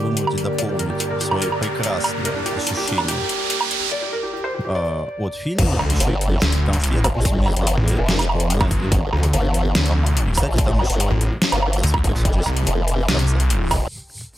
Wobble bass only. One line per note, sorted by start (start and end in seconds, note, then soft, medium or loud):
5.58 5.78 G1 loud
6.00 6.40 G1 loud
7.04 7.13 G1 loud
7.15 7.55 A#1 loud
7.57 7.76 G1 loud
7.98 8.59 F1 loud
8.92 9.11 G1 loud
9.33 9.73 G1 loud
10.38 10.46 G1 loud
10.48 10.88 A#1 loud
10.90 11.09 G1 loud
11.52 11.82 G1 loud
12.04 12.13 G1 loud
12.25 12.44 F1 loud
12.67 13.07 F1 loud
13.71 13.80 F1 loud
13.82 13.88 A1 loud